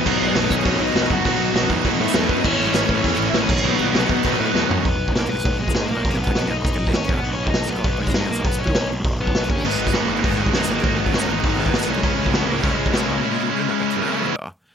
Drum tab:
CC |x---------------|----------------|x-------------x-|----------------|
HH |----o---o---o---|o---o---o---o---|----o---o---o---|----o---o-------|
SD |----o-------o---|----o-------o---|----o-------o---|----o-------o---|
FT |----------------|----------------|----------------|--------------o-|
BD |o-----o-o-----o-|o-----o-o-----o-|o-----o-o-----o-|------o-o-------|

CC |----------------|----------------|----------------|----------------|
HH |o---o---o---o---|o---o---o---o---|o---o---o---o---|o---o---o---o---|
SD |----o-------o---|----o-------o---|----o-------o---|----o-------o---|
FT |----------------|----------------|----------------|----------------|
BD |o--o----o--o----|o--o----o--o--o-|---o----o--o----|o--o----o--o--o-|

CC |----------------|----------------|----------------|----------------|
HH |o---o---o---o---|o---o---o---o---|o---o---o---o---|----------------|
SD |----o-------o---|----o-------o---|----o-------o---|----------------|
FT |----------------|----------------|----------------|----------------|
BD |---o----o--o----|o--o----o--o----|o--o----o--o----|----------------|